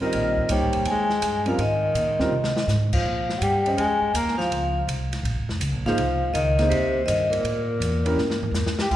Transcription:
0.00 D#3 G3 C4 F4 A#4 D#5, muted upright bass stroke
0.13 A#1, ride
0.37 kick
0.49 C2 G3 A#3 D#4 C5 C#5 G5, hi-hat pedal, ride
0.62 G#1
0.73 D#1, ride
0.84 D#2 G#5, ride
0.91 G#3
1.10 snare
1.22 G2, hi-hat pedal, ride
1.46 F3 G3 C4 F4 A#4 F5, ride
1.58 G#2 D#3 D#5, ride
1.94 A#2, hi-hat pedal, ride
2.07 G#2
2.19 D#2 G3 C4 F4 A#4, snare
2.30 C3
2.44 snare
2.57 snare
2.67 G#2, snare, hi-hat pedal
2.93 F3 F5, kick, crash
3.04 A#2
3.29 snare
3.37 F#3 F#5
3.41 G2 G3 G5, hi-hat pedal, ride
3.66 C#4 G4 C5 D#5, ride
3.77 F2 G#3 G#5, ride
4.01 muted upright bass stroke
4.14 D#2 A#3 A#5, hi-hat pedal, ride
4.28 snare
4.37 F3 F5, snare
4.50 C#2, ride
4.87 C2, hi-hat pedal, ride
5.13 snare, ride
5.23 A#1, ride
5.36 G#1
5.48 F1, snare
5.60 C#2, hi-hat pedal, ride
5.72 A#1
5.84 G#1 F3 A#3 D#4 G#4 F5, snare
5.88 C5
5.96 C2, ride
6.33 C#2 D#3 D#5, hi-hat pedal, ride
6.59 A#3 D#4 G#4 C5, snare, ride
6.68 D#2 C3 C5, ride
7.04 D#3 D#5
7.08 G2, hi-hat pedal, ride
7.29 A#2 A#4, ride
7.44 A2, ride
7.80 E2, hi-hat pedal, ride
8.05 C#4 E4 G4 A#4, ride
8.16 G2, snare
8.30 snare
8.43 floor tom
8.51 E2, snare, hi-hat pedal
8.66 snare
8.79 G4 G5, snare
8.91 D2 F4, kick, crash

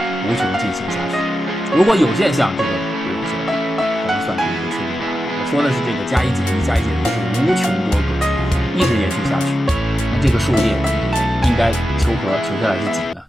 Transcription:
Already playing: A#3 F5
0.00 F#3 A#3 C#4 F#4
0.29 F#3 A#3 C#4 F#4
0.40 F#5
0.54 F5
0.60 C#4 F#4
0.88 F3 G#3 C#4 F4
1.13 D#5
1.17 F3 G#3 C#4 F4
1.46 F3 G#3 C#4 F4
1.72 C#4 F4 C#5
1.76 F3 G#3
2.05 F3 G#3 C#4 F4
2.36 G#3 C#4
2.59 E3 C#5
2.63 A3 C#4 E4
2.68 C#4
2.92 E3 A3 C#4 E4
3.23 E3 A3 C#4 E4
3.48 E5
3.53 E3 A3 C#4 E4
3.78 E3 A3 E5
3.82 C#4 E4
4.09 A3 C#4 F#5
4.38 E3 G#3 B3 E4 G#4 G#5
4.71 E3 G#3 B3 E4 G#4
5.01 E3 G#3 B3 E4 G#4
5.28 E3 G#3 B3 E4 G#4
5.58 E3 G#3 B3 E4 G#4
5.86 B3 E4 G#4
6.16 F#2 F#3 A#3 C#4 F#4 C#5, kick, closed hi-hat
6.47 F#3 A#3 C#4 F#4, closed hi-hat
6.61 D#2
6.76 F#3 A#3 C#4 F#4, kick, closed hi-hat
7.04 A#2 F#3 A#3 C#4 F#4 F5, snare, closed hi-hat
7.33 F#3 A#3 C#4 F#4, closed hi-hat
7.49 F#3 F#5
7.63 C#4 F#4 F5, closed hi-hat
7.92 C#2 F3 G#3 C#4 F4, kick, closed hi-hat
8.21 F3 G#3 C#4 F4 D#5, closed hi-hat
8.38 C2
8.51 F3 G#3 C#4 F4, kick, closed hi-hat
8.80 F2 F3 G#3 C#4 F4 C#5, snare, closed hi-hat
9.10 F3 G#3 C#4 F4, closed hi-hat
9.25 C#3
9.39 G#3 C#4, closed hi-hat
9.68 A1 E3 A3 C#4 E4 C#5, kick, closed hi-hat
9.98 E3 A3 C#4 E4, closed hi-hat
10.13 F#1
10.27 E3 A3 C#4 E4, kick, closed hi-hat
10.54 A3 C#4 E4 E5, closed hi-hat
10.58 C#2 E3, snare
10.84 E3 A3 C#4 E4 E5, closed hi-hat
11.02 B1
11.13 C#4 A5, closed hi-hat
11.19 A3
11.43 E1 E3 G#3 B3 E4 G#5, kick, closed hi-hat
11.48 G#4
11.73 E3 G#3 B3 E4 G#4, closed hi-hat
11.89 C#2
12.02 E3 G#3 B3 E4 G#4, kick, closed hi-hat
12.28 B3 E4 G#4 E5
12.32 E3 G#3
12.61 E3 G#3 B3 E4
12.65 G#4
12.87 E5
12.91 B3 E4 G#4

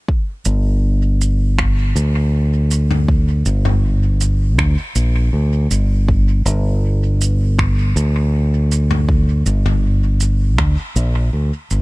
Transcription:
0.09 kick
0.45 G1, shaker
1.21 shaker
1.58 finger snap, kick
1.96 D2, shaker
2.71 shaker
2.90 mid tom
3.08 kick
3.46 G1, shaker
3.65 mid tom
4.21 shaker
4.58 D2, finger snap, kick
4.95 A#1, shaker
5.33 D2
5.71 G1, shaker
6.09 kick
6.46 G1, shaker
7.21 shaker
7.59 finger snap, kick
7.96 D2, shaker
8.72 shaker
8.91 mid tom
9.09 kick
9.46 G1, shaker
9.66 mid tom
10.20 shaker
10.58 D2, finger snap, kick
10.96 A#1, shaker
11.33 D2
11.71 G1, shaker

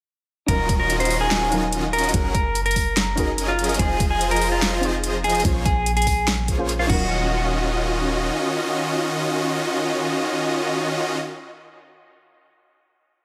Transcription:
0.46 D#1 D#3 F#3 C#4 D#4 F4 F#4 A#4 D#5 F5, kick, closed hi-hat
0.69 kick, closed hi-hat
0.80 A#4
0.90 closed hi-hat
1.00 C5, closed hi-hat
1.05 closed hi-hat
1.10 open hi-hat
1.21 G#4
1.31 snare, closed hi-hat
1.50 D#3 F#3 C#4 D#4 F4 F#4 A#4 D#5 F5, closed hi-hat
1.73 closed hi-hat
1.93 A#4, closed hi-hat
1.98 closed hi-hat
2.04 closed hi-hat
2.09 C#4, closed hi-hat
2.13 F#1 F#3 C#4 D#4 F#4 G#4 A#4, kick, closed hi-hat
2.35 A#4, kick, closed hi-hat
2.55 closed hi-hat
2.66 A#4, closed hi-hat
2.71 closed hi-hat
2.76 kick, open hi-hat
2.97 snare, closed hi-hat
3.15 F#3 C#4 D#4 F#4 G#4 A#4 D#5, kick, closed hi-hat
3.19 A#4
3.38 closed hi-hat
3.48 F4
3.59 closed hi-hat
3.64 closed hi-hat
3.69 closed hi-hat
3.74 C4, closed hi-hat
3.78 F1 F3 D#4 F4 G#4 C5 D#5, kick, closed hi-hat
4.00 kick, closed hi-hat
4.11 G#4
4.21 closed hi-hat
4.31 A#4, closed hi-hat
4.36 closed hi-hat
4.42 open hi-hat
4.52 F4
4.62 snare, closed hi-hat
4.81 F3 C4 D#4 F4 G#4 C5 D#5, closed hi-hat
4.85 C5
5.04 closed hi-hat
5.24 G#4, closed hi-hat
5.30 closed hi-hat
5.35 closed hi-hat
5.40 A#3, closed hi-hat
5.44 A#1 C#4 F4 G#4 C5, kick, closed hi-hat
5.65 G#4, kick, closed hi-hat
5.86 closed hi-hat
5.97 G#4, closed hi-hat
6.02 closed hi-hat
6.07 kick, open hi-hat
6.28 snare, closed hi-hat
6.48 A#3 F4 G#4 C5 C#5, kick, closed hi-hat
6.58 A#3 C#4 F4 G#4 C5
6.69 closed hi-hat
6.79 F4
6.87 D#1 D#3 C#4 D#4 F4 F#4 F5, kick, crash
6.91 F#3 A#4

